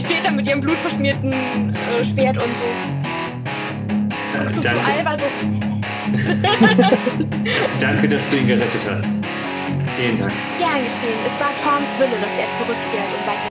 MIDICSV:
0, 0, Header, 1, 2, 480
1, 0, Start_track
1, 0, Key_signature, 4, "minor"
1, 0, Tempo, 428571
1, 47, Time_signature, 4, 2, 24, 8
1, 9648, Tempo, 423430
1, 15169, End_track
2, 0, Start_track
2, 0, Title_t, "Distorted electric guitar"
2, 0, Program_c, 0, 30
2, 50, Note_on_c, 0, 37, 88
2, 60, Note_on_c, 0, 44, 83
2, 66, Note_on_c, 0, 49, 100
2, 275, Note_off_c, 0, 37, 0
2, 280, Note_off_c, 0, 44, 0
2, 283, Note_off_c, 0, 49, 0
2, 297, Note_on_c, 0, 37, 67
2, 303, Note_on_c, 0, 44, 75
2, 509, Note_off_c, 0, 37, 0
2, 512, Note_off_c, 0, 44, 0
2, 530, Note_on_c, 0, 37, 68
2, 536, Note_on_c, 0, 44, 80
2, 746, Note_off_c, 0, 37, 0
2, 749, Note_off_c, 0, 44, 0
2, 767, Note_on_c, 0, 37, 102
2, 775, Note_on_c, 0, 44, 89
2, 782, Note_on_c, 0, 49, 104
2, 991, Note_off_c, 0, 37, 0
2, 995, Note_off_c, 0, 44, 0
2, 1002, Note_off_c, 0, 49, 0
2, 1005, Note_on_c, 0, 37, 79
2, 1009, Note_on_c, 0, 44, 86
2, 1224, Note_off_c, 0, 37, 0
2, 1226, Note_off_c, 0, 44, 0
2, 1244, Note_on_c, 0, 37, 72
2, 1247, Note_on_c, 0, 44, 79
2, 1464, Note_off_c, 0, 37, 0
2, 1465, Note_off_c, 0, 44, 0
2, 1480, Note_on_c, 0, 37, 89
2, 1488, Note_on_c, 0, 44, 101
2, 1498, Note_on_c, 0, 49, 104
2, 1711, Note_off_c, 0, 44, 0
2, 1712, Note_off_c, 0, 37, 0
2, 1721, Note_off_c, 0, 49, 0
2, 1724, Note_on_c, 0, 44, 82
2, 1725, Note_on_c, 0, 37, 74
2, 1945, Note_off_c, 0, 37, 0
2, 1945, Note_off_c, 0, 44, 0
2, 1964, Note_on_c, 0, 37, 91
2, 1971, Note_on_c, 0, 44, 95
2, 1984, Note_on_c, 0, 49, 100
2, 2195, Note_off_c, 0, 37, 0
2, 2198, Note_off_c, 0, 44, 0
2, 2204, Note_off_c, 0, 49, 0
2, 2216, Note_on_c, 0, 37, 64
2, 2219, Note_on_c, 0, 44, 78
2, 2431, Note_off_c, 0, 37, 0
2, 2433, Note_off_c, 0, 44, 0
2, 2450, Note_on_c, 0, 37, 73
2, 2452, Note_on_c, 0, 44, 80
2, 2668, Note_off_c, 0, 37, 0
2, 2669, Note_off_c, 0, 44, 0
2, 2684, Note_on_c, 0, 37, 98
2, 2695, Note_on_c, 0, 44, 96
2, 2703, Note_on_c, 0, 49, 114
2, 2915, Note_off_c, 0, 37, 0
2, 2920, Note_off_c, 0, 44, 0
2, 2925, Note_off_c, 0, 49, 0
2, 2931, Note_on_c, 0, 42, 82
2, 2936, Note_on_c, 0, 49, 86
2, 2947, Note_on_c, 0, 54, 100
2, 3159, Note_off_c, 0, 42, 0
2, 3161, Note_off_c, 0, 49, 0
2, 3166, Note_off_c, 0, 54, 0
2, 3178, Note_on_c, 0, 42, 79
2, 3181, Note_on_c, 0, 49, 89
2, 3393, Note_off_c, 0, 42, 0
2, 3394, Note_off_c, 0, 49, 0
2, 3403, Note_on_c, 0, 40, 91
2, 3413, Note_on_c, 0, 47, 98
2, 3423, Note_on_c, 0, 52, 94
2, 3629, Note_off_c, 0, 40, 0
2, 3634, Note_off_c, 0, 47, 0
2, 3643, Note_on_c, 0, 40, 68
2, 3645, Note_off_c, 0, 52, 0
2, 3647, Note_on_c, 0, 47, 83
2, 3866, Note_off_c, 0, 40, 0
2, 3868, Note_off_c, 0, 47, 0
2, 3879, Note_on_c, 0, 37, 81
2, 3888, Note_on_c, 0, 44, 84
2, 3897, Note_on_c, 0, 49, 99
2, 4109, Note_off_c, 0, 37, 0
2, 4113, Note_off_c, 0, 44, 0
2, 4122, Note_off_c, 0, 49, 0
2, 4122, Note_on_c, 0, 37, 70
2, 4127, Note_on_c, 0, 44, 76
2, 4345, Note_off_c, 0, 37, 0
2, 4348, Note_off_c, 0, 44, 0
2, 4364, Note_on_c, 0, 37, 69
2, 4369, Note_on_c, 0, 44, 86
2, 4587, Note_off_c, 0, 37, 0
2, 4589, Note_off_c, 0, 44, 0
2, 4601, Note_on_c, 0, 37, 91
2, 4611, Note_on_c, 0, 44, 107
2, 4619, Note_on_c, 0, 49, 103
2, 4830, Note_off_c, 0, 37, 0
2, 4836, Note_off_c, 0, 44, 0
2, 4844, Note_off_c, 0, 49, 0
2, 4844, Note_on_c, 0, 37, 72
2, 4849, Note_on_c, 0, 44, 85
2, 5059, Note_off_c, 0, 37, 0
2, 5065, Note_off_c, 0, 44, 0
2, 5072, Note_on_c, 0, 37, 75
2, 5079, Note_on_c, 0, 44, 80
2, 5301, Note_off_c, 0, 37, 0
2, 5304, Note_off_c, 0, 44, 0
2, 5317, Note_on_c, 0, 37, 96
2, 5327, Note_on_c, 0, 44, 98
2, 5331, Note_on_c, 0, 49, 98
2, 5553, Note_off_c, 0, 37, 0
2, 5553, Note_off_c, 0, 44, 0
2, 5560, Note_off_c, 0, 49, 0
2, 5566, Note_on_c, 0, 37, 81
2, 5566, Note_on_c, 0, 44, 75
2, 5788, Note_off_c, 0, 37, 0
2, 5788, Note_off_c, 0, 44, 0
2, 5805, Note_on_c, 0, 37, 94
2, 5814, Note_on_c, 0, 44, 92
2, 5821, Note_on_c, 0, 49, 103
2, 6037, Note_off_c, 0, 37, 0
2, 6042, Note_off_c, 0, 44, 0
2, 6045, Note_off_c, 0, 49, 0
2, 6051, Note_on_c, 0, 37, 74
2, 6055, Note_on_c, 0, 44, 74
2, 6271, Note_off_c, 0, 37, 0
2, 6273, Note_off_c, 0, 44, 0
2, 6288, Note_on_c, 0, 37, 72
2, 6292, Note_on_c, 0, 44, 76
2, 6509, Note_off_c, 0, 37, 0
2, 6511, Note_off_c, 0, 44, 0
2, 6524, Note_on_c, 0, 37, 100
2, 6535, Note_on_c, 0, 44, 94
2, 6539, Note_on_c, 0, 49, 104
2, 6756, Note_off_c, 0, 37, 0
2, 6762, Note_off_c, 0, 44, 0
2, 6764, Note_off_c, 0, 49, 0
2, 6776, Note_on_c, 0, 37, 76
2, 6778, Note_on_c, 0, 44, 89
2, 6993, Note_off_c, 0, 37, 0
2, 6994, Note_off_c, 0, 44, 0
2, 7009, Note_on_c, 0, 37, 79
2, 7013, Note_on_c, 0, 44, 86
2, 7229, Note_off_c, 0, 37, 0
2, 7231, Note_off_c, 0, 44, 0
2, 7244, Note_on_c, 0, 47, 88
2, 7254, Note_on_c, 0, 54, 105
2, 7262, Note_on_c, 0, 59, 108
2, 7475, Note_off_c, 0, 54, 0
2, 7476, Note_off_c, 0, 47, 0
2, 7485, Note_off_c, 0, 59, 0
2, 7489, Note_on_c, 0, 54, 84
2, 7490, Note_on_c, 0, 47, 79
2, 7709, Note_off_c, 0, 47, 0
2, 7709, Note_off_c, 0, 54, 0
2, 7721, Note_on_c, 0, 37, 88
2, 7732, Note_on_c, 0, 44, 98
2, 7737, Note_on_c, 0, 49, 102
2, 7949, Note_off_c, 0, 37, 0
2, 7960, Note_off_c, 0, 44, 0
2, 7962, Note_off_c, 0, 49, 0
2, 7962, Note_on_c, 0, 37, 75
2, 7971, Note_on_c, 0, 44, 76
2, 8184, Note_off_c, 0, 37, 0
2, 8189, Note_off_c, 0, 44, 0
2, 8201, Note_on_c, 0, 37, 78
2, 8209, Note_on_c, 0, 44, 89
2, 8424, Note_off_c, 0, 37, 0
2, 8427, Note_off_c, 0, 44, 0
2, 8439, Note_on_c, 0, 37, 102
2, 8448, Note_on_c, 0, 44, 103
2, 8453, Note_on_c, 0, 49, 112
2, 8672, Note_off_c, 0, 37, 0
2, 8676, Note_off_c, 0, 44, 0
2, 8679, Note_off_c, 0, 49, 0
2, 8689, Note_on_c, 0, 37, 87
2, 8693, Note_on_c, 0, 44, 89
2, 8906, Note_off_c, 0, 37, 0
2, 8908, Note_off_c, 0, 44, 0
2, 8930, Note_on_c, 0, 37, 81
2, 8930, Note_on_c, 0, 44, 85
2, 9142, Note_off_c, 0, 37, 0
2, 9147, Note_off_c, 0, 44, 0
2, 9155, Note_on_c, 0, 37, 99
2, 9164, Note_on_c, 0, 44, 102
2, 9174, Note_on_c, 0, 49, 99
2, 9388, Note_off_c, 0, 37, 0
2, 9392, Note_off_c, 0, 44, 0
2, 9398, Note_off_c, 0, 49, 0
2, 9401, Note_on_c, 0, 37, 83
2, 9408, Note_on_c, 0, 44, 84
2, 9617, Note_off_c, 0, 37, 0
2, 9624, Note_off_c, 0, 44, 0
2, 9631, Note_on_c, 0, 37, 88
2, 9636, Note_on_c, 0, 44, 101
2, 9645, Note_on_c, 0, 49, 102
2, 9858, Note_off_c, 0, 37, 0
2, 9863, Note_off_c, 0, 44, 0
2, 9871, Note_on_c, 0, 37, 70
2, 9874, Note_off_c, 0, 49, 0
2, 9876, Note_on_c, 0, 44, 74
2, 10099, Note_off_c, 0, 37, 0
2, 10101, Note_off_c, 0, 44, 0
2, 10123, Note_on_c, 0, 37, 77
2, 10130, Note_on_c, 0, 44, 86
2, 10336, Note_off_c, 0, 37, 0
2, 10348, Note_off_c, 0, 44, 0
2, 10349, Note_on_c, 0, 37, 106
2, 10362, Note_on_c, 0, 44, 101
2, 10369, Note_on_c, 0, 49, 109
2, 10588, Note_off_c, 0, 37, 0
2, 10588, Note_off_c, 0, 49, 0
2, 10594, Note_off_c, 0, 44, 0
2, 10594, Note_on_c, 0, 42, 95
2, 10601, Note_on_c, 0, 49, 103
2, 10610, Note_on_c, 0, 54, 99
2, 10821, Note_off_c, 0, 42, 0
2, 10829, Note_off_c, 0, 49, 0
2, 10835, Note_on_c, 0, 42, 82
2, 10839, Note_off_c, 0, 54, 0
2, 10842, Note_on_c, 0, 49, 78
2, 11062, Note_off_c, 0, 42, 0
2, 11066, Note_off_c, 0, 49, 0
2, 11075, Note_on_c, 0, 40, 98
2, 11084, Note_on_c, 0, 47, 109
2, 11089, Note_on_c, 0, 52, 99
2, 11308, Note_off_c, 0, 40, 0
2, 11316, Note_off_c, 0, 47, 0
2, 11319, Note_off_c, 0, 52, 0
2, 11322, Note_on_c, 0, 40, 83
2, 11328, Note_on_c, 0, 47, 91
2, 11546, Note_off_c, 0, 40, 0
2, 11549, Note_off_c, 0, 47, 0
2, 11551, Note_on_c, 0, 37, 104
2, 11562, Note_on_c, 0, 44, 94
2, 11567, Note_on_c, 0, 49, 110
2, 11782, Note_off_c, 0, 37, 0
2, 11791, Note_off_c, 0, 44, 0
2, 11793, Note_off_c, 0, 49, 0
2, 11796, Note_on_c, 0, 37, 89
2, 11805, Note_on_c, 0, 44, 88
2, 11807, Note_on_c, 0, 49, 98
2, 12026, Note_off_c, 0, 37, 0
2, 12037, Note_off_c, 0, 44, 0
2, 12039, Note_on_c, 0, 37, 85
2, 12042, Note_off_c, 0, 49, 0
2, 12051, Note_on_c, 0, 44, 89
2, 12055, Note_on_c, 0, 49, 89
2, 12268, Note_off_c, 0, 37, 0
2, 12274, Note_off_c, 0, 44, 0
2, 12282, Note_on_c, 0, 37, 108
2, 12284, Note_off_c, 0, 49, 0
2, 12288, Note_on_c, 0, 44, 120
2, 12297, Note_on_c, 0, 49, 124
2, 12506, Note_off_c, 0, 37, 0
2, 12515, Note_off_c, 0, 44, 0
2, 12520, Note_off_c, 0, 49, 0
2, 12520, Note_on_c, 0, 37, 77
2, 12529, Note_on_c, 0, 44, 89
2, 12534, Note_on_c, 0, 49, 83
2, 12745, Note_off_c, 0, 37, 0
2, 12757, Note_off_c, 0, 44, 0
2, 12759, Note_on_c, 0, 37, 89
2, 12765, Note_off_c, 0, 49, 0
2, 12771, Note_on_c, 0, 44, 103
2, 12778, Note_on_c, 0, 49, 101
2, 12995, Note_off_c, 0, 37, 0
2, 13003, Note_off_c, 0, 44, 0
2, 13008, Note_off_c, 0, 49, 0
2, 13009, Note_on_c, 0, 37, 103
2, 13016, Note_on_c, 0, 44, 100
2, 13022, Note_on_c, 0, 49, 117
2, 13233, Note_off_c, 0, 37, 0
2, 13245, Note_off_c, 0, 44, 0
2, 13247, Note_on_c, 0, 37, 83
2, 13252, Note_off_c, 0, 49, 0
2, 13259, Note_on_c, 0, 44, 98
2, 13265, Note_on_c, 0, 49, 94
2, 13477, Note_off_c, 0, 37, 0
2, 13482, Note_off_c, 0, 49, 0
2, 13483, Note_off_c, 0, 44, 0
2, 13487, Note_on_c, 0, 42, 94
2, 13496, Note_on_c, 0, 49, 110
2, 13501, Note_on_c, 0, 54, 111
2, 13713, Note_off_c, 0, 42, 0
2, 13725, Note_off_c, 0, 49, 0
2, 13727, Note_on_c, 0, 42, 84
2, 13729, Note_off_c, 0, 54, 0
2, 13738, Note_on_c, 0, 49, 78
2, 13743, Note_on_c, 0, 54, 89
2, 13954, Note_off_c, 0, 42, 0
2, 13964, Note_off_c, 0, 49, 0
2, 13968, Note_on_c, 0, 42, 85
2, 13970, Note_off_c, 0, 54, 0
2, 13977, Note_on_c, 0, 49, 87
2, 13984, Note_on_c, 0, 54, 96
2, 14191, Note_off_c, 0, 42, 0
2, 14204, Note_off_c, 0, 49, 0
2, 14205, Note_on_c, 0, 42, 97
2, 14208, Note_off_c, 0, 54, 0
2, 14217, Note_on_c, 0, 49, 108
2, 14222, Note_on_c, 0, 54, 115
2, 14431, Note_off_c, 0, 42, 0
2, 14443, Note_off_c, 0, 49, 0
2, 14445, Note_on_c, 0, 42, 89
2, 14448, Note_off_c, 0, 54, 0
2, 14457, Note_on_c, 0, 49, 99
2, 14461, Note_on_c, 0, 54, 100
2, 14678, Note_off_c, 0, 42, 0
2, 14684, Note_off_c, 0, 49, 0
2, 14692, Note_on_c, 0, 42, 94
2, 14694, Note_off_c, 0, 54, 0
2, 14698, Note_on_c, 0, 49, 95
2, 14708, Note_on_c, 0, 54, 98
2, 14910, Note_off_c, 0, 42, 0
2, 14923, Note_off_c, 0, 49, 0
2, 14923, Note_on_c, 0, 42, 106
2, 14925, Note_off_c, 0, 54, 0
2, 14937, Note_on_c, 0, 49, 98
2, 14938, Note_on_c, 0, 54, 99
2, 15162, Note_off_c, 0, 42, 0
2, 15168, Note_off_c, 0, 49, 0
2, 15169, Note_off_c, 0, 54, 0
2, 15169, End_track
0, 0, End_of_file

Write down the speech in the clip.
steht da mit ihrem blutverschmierten äh, Schwert und so. Äh, Guckst du zu danke, Alba so, danke, dass du ihn gerettet hast. Vielen Dank. gern geschehen. Es war Torms Wille, dass er zurückkehrt, um weiter